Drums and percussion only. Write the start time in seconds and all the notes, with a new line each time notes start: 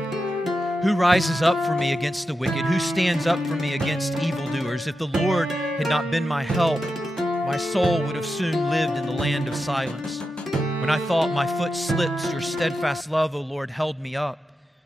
0.28 riq, darbuka ka
0.62 riq
0.79 darbuka ka
1.11 riq, frame drum, darbuka dum
1.29 riq, darbuka ka
1.46 riq, darbuka tek, frame drum
1.78 riq, darbuka tek, frame drum
1.96 riq
2.13 riq
2.46 riq, frame drum, darbuka dum
2.96 riq, darbuka ka
3.30 riq
3.47 darbuka ka
3.80 riq, frame drum, darbuka dum
3.96 riq, darbuka ka
4.14 darbuka tek, frame drum
4.47 riq, darbuka tek, frame drum
4.64 riq
4.81 riq, darbuka ka
5.14 riq, frame drum, darbuka dum
5.65 riq, darbuka ka
5.99 riq
6.16 darbuka ka
6.49 riq, darbuka dum, frame drum
6.66 riq, darbuka ka
6.83 riq, darbuka tek, frame drum
7.17 riq, darbuka tek, frame drum
7.33 riq
7.50 riq, darbuka ka
7.83 riq, frame drum, darbuka dum
8.19 darbuka ka
8.35 riq, darbuka ka
8.69 riq, darbuka ka
8.86 riq, darbuka ka
9.03 riq, darbuka ka
9.19 riq, frame drum, darbuka dum
9.52 riq, darbuka tek, frame drum
9.87 riq, darbuka tek, frame drum
10.04 riq, darbuka ka
10.20 riq, darbuka tek
10.37 riq, darbuka ka
10.53 riq, frame drum, darbuka dum
11.05 riq
11.39 riq
11.56 darbuka ka
11.89 riq, darbuka dum, frame drum
12.07 riq, darbuka ka
12.24 riq, darbuka tek, frame drum
12.57 riq, darbuka tek, frame drum
12.74 riq
12.91 riq, darbuka ka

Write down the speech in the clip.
Who rises up for me against the wicked? Who stands up for me against evildoers? If the Lord had not been my help, my soul would have soon lived in the land of silence. When I thought my foot slips, your steadfast love, O Lord, held me up.